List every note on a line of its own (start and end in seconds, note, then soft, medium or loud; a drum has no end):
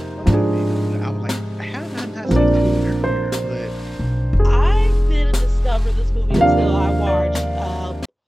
0.00 0.22 F2 medium
0.00 2.31 C3 soft
0.00 0.24 F3 soft
0.00 2.31 A#3 soft
0.00 2.31 D#4 soft
0.00 0.25 C5 medium
0.00 2.32 D#5 medium
0.26 2.27 G#2 medium
0.26 2.27 F3 soft
0.26 2.32 D4 soft
0.26 brush sweep soft
0.26 snare soft
0.34 0.97 G#4 soft
1.29 brush sweep soft
1.29 snare soft
1.29 hi-hat pedal soft
1.97 snare soft
2.25 6.32 F3 soft
2.25 6.32 C4 soft
2.31 3.96 A#1 medium
2.31 6.36 A#3 soft
2.31 brush sweep soft
2.31 snare soft
2.36 6.38 D4 soft
2.36 3.00 D5 medium
3.04 4.31 C5 medium
3.32 brush sweep soft
3.32 snare soft
3.32 hi-hat pedal soft
3.99 4.30 B1 medium
4.33 6.31 F1 medium
4.33 brush sweep soft
4.40 5.02 G#4 soft
5.34 brush sweep soft
5.34 snare soft
5.34 hi-hat pedal soft
6.30 8.05 C3 soft
6.30 8.05 F3 soft
6.30 brush sweep soft
6.30 snare soft
6.36 8.05 D#2 medium
6.36 8.05 A#3 soft
6.41 8.05 D4 soft
6.41 7.04 F5 medium
7.07 8.05 D5 medium
7.35 brush sweep soft
7.35 snare soft
7.35 hi-hat pedal soft
8.02 snare soft